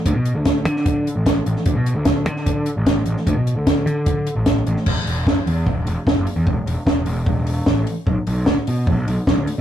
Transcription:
<<
  \new Staff \with { instrumentName = "Picked electric bass" } { \clef bass \time 4/4 \key d \major \tempo 4 = 150 d,16 b,8 d,8. d4~ d16 a,,8. a,,16 r16 | d,16 b,8 d,8. d4~ d16 a,,8. a,,16 r16 | d,16 b,8 d,8. d4~ d16 a,,8. a,,16 r16 | e,,16 r16 e,,8 fis,,16 r16 e,8 e,,8 e,,16 r16 e,,16 fis,,16 r16 e,16 |
e,,16 r16 e,,16 r16 e,,8 e,,8 e,,4 a,,8 r8 | b,,16 r16 b,,8 d,16 r16 b,8 b,,8 b,,16 r16 b,,16 d,16 r8 | }
  \new DrumStaff \with { instrumentName = "Drums" } \drummode { \time 4/4 <hh bd>8 hh8 <hh bd sn>8 hh16 sn16 <hh bd>8 hh8 <hh bd sn>8 hh16 sn16 | <hh bd>8 hh8 <hh bd sn>8 hh16 sn16 <hh bd>8 hh8 <hh bd sn>8 hh16 sn16 | <hh bd>8 hh8 <hh bd sn>8 hh8 <hh bd>8 hh8 <hh bd sn>8 hh16 sn16 | <cymc bd>8 hho8 <bd sn>8 hho8 bd8 hho8 <bd sn>8 hho8 |
bd8 hho8 <bd sn>8 hho8 bd8 hho8 <bd sn>8 hho8 | bd8 hho8 <bd sn>8 hho8 bd8 hho8 <bd sn>8 hho8 | }
>>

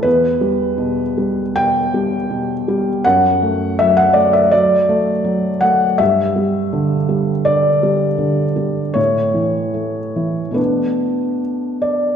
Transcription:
<<
  \new Staff \with { instrumentName = "Felt piano" } { \time 4/4 \key e \dorian \tempo 4 = 81 b'2 g''2 | fis''4 e''16 fis''16 d''16 e''16 d''4. fis''8 | e''2 d''2 | cis''2 b'4 r8 d''8 | }
  \new Staff \with { instrumentName = "Felt piano" } { \clef bass \time 4/4 \key e \dorian e,8 g8 b,8 g8 b,8 g8 b,8 g8 | fis,8 a8 fis8 a8 fis8 a8 fis8 a8 | g,8 g8 d8 g8 d8 g8 d8 g8 | a,8 e8 a8 e8 <b, a b d'>2 | }
>>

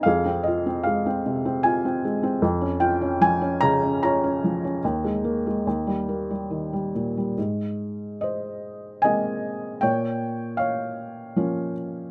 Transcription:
<<
  \new Staff \with { instrumentName = "Felt piano" } { \time 3/4 \key aes \major \tempo 4 = 75 << { f''8 ees''8 f''4 aes''8. r16 | r8 g''8 aes''8 bes''8 bes''4~ | bes''2~ bes''8 r8 | r4 ees''4 aes''4 |
g''4 f''4. r8 | } \\ { aes'4. r4. | r2 des''4~ | des''2~ des''8 r8 | r4 c''4 ees''4 |
des''4 des''4. r8 | } >> }
  \new Staff \with { instrumentName = "Felt piano" } { \time 3/4 \key aes \major f,16 c'16 f'16 c'16 aes16 c'16 c16 c'16 f'16 c'16 aes16 c'16 | f,16 des'16 f'16 des'16 f16 des'16 des16 des'16 f'16 des'16 f16 des'16 | ees,16 aes16 bes16 aes16 ees,16 g16 bes16 g16 ees16 g16 bes,16 g16 | aes,2 <aes bes c'>4 |
bes,2 <f bes des'>4 | }
>>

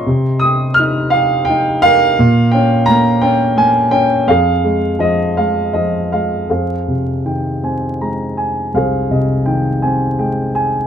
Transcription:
<<
  \new Staff \with { instrumentName = "Grand piano" } { \time 6/8 \key f \minor \tempo 4. = 56 << { c'''8 ees'''8 f'''8 f''8 g''8 f''8~ | f''8 g''8 bes''8 g''8 aes''8 g''8 | f''4 ees''8 f''8 ees''8 f''8 | f''4 g''8 aes''8 bes''8 aes''8 |
f''8 ees''8 g''8 aes''8 g''8 aes''8 | } \\ { ees''4 r4. bes'8~ | bes'4 r2 | aes'2~ aes'8 r8 | <aes' c''>4. r4. |
<aes' c''>4. r4. | } >> }
  \new Staff \with { instrumentName = "Grand piano" } { \clef bass \time 6/8 \key f \minor c8 g'8 ees'8 g'8 ees'8 g'8 | bes,8 des'8 bes8 des'8 bes8 des'8 | f,8 aes8 f8 aes8 f8 aes8 | f,8 c8 ees8 c'8 aes4 |
c,8 c8 ees8 c'8 aes4 | }
>>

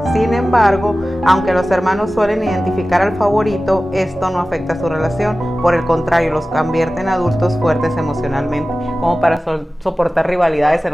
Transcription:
<<
  \new Staff \with { instrumentName = "Grand piano" } { \time 6/8 \key b \minor \tempo 4. = 52 << { g''8 r4 aes''8 r4 | fis''8 r2 r8 | r8. cis'''16 r2 | r8. c'''16 r2 | } \\ { r16 g'16 fis'16 g'16 e16 c''16 r16 aes'16 fis'16 aes'16 f16 d''16 | r16 fis'16 e'16 fis'16 cis16 cis''16 fis'16 cis16 cis''16 fis'16 cis16 cis''16 | d''16 fis'16 b''8 b''16 fis'16 d''16 b''16 fis''16 b''16 d''16 fis''16 | dis''16 fis'16 b''8 b''16 fis'16 dis''16 b''16 fis''16 b''16 dis''16 fis''16 | } >> }
  \new Staff \with { instrumentName = "Grand piano" } { \clef bass \time 6/8 \key b \minor e,4. f,4. | fis,2. | b,,8 b4 r8 b4 | a,,8 b4 r8 b4 | }
>>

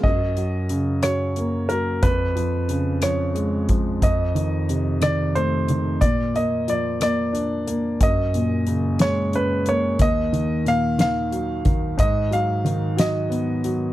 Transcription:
<<
  \new Staff \with { instrumentName = "Grand piano" } { \time 6/8 \key ges \major \tempo 4. = 60 ees''4. des''4 bes'8 | ces''4. des''4 r8 | ees''4. d''8 c''4 | d''8 ees''8 d''8 d''4. |
ees''4. des''8 ces''8 des''8 | ees''4 f''8 f''4. | ees''8 f''4 ees''4. | }
  \new Staff \with { instrumentName = "Grand piano" } { \clef bass \time 6/8 \key ges \major ges,8 ges8 des8 ges8 bes8 ges8 | f,8 f8 des8 f8 aes8 f8 | f,8 ees8 c8 ees8 a8 ees8 | bes,8 bes8 f8 bes8 d'8 bes8 |
ges,8 bes,8 des8 aes8 des'8 bes8 | ees,8 ees8 bes,8 ees8 ges8 ees8 | aes,8 ges8 ees8 ges8 ces'8 ges8 | }
  \new DrumStaff \with { instrumentName = "Drums" } \drummode { \time 6/8 <cymc bd>8 hh8 hh8 <hh ss>8 hh8 hh8 | <hh bd>8 hh8 hh8 <hh ss>8 hh8 <hh bd>8 | <hh bd>8 hh8 hh8 <hh ss>8 hh8 hh8 | <hh bd>8 hh8 hh8 <hh ss>8 hh8 hh8 |
<hh bd>8 hh8 hh8 <hh sn>8 hh8 hh8 | <hh bd>8 hh8 hh8 <hh sn>8 hh8 <hh bd>8 | <hh bd>8 hh8 hh8 <hh sn>8 hh8 hh8 | }
>>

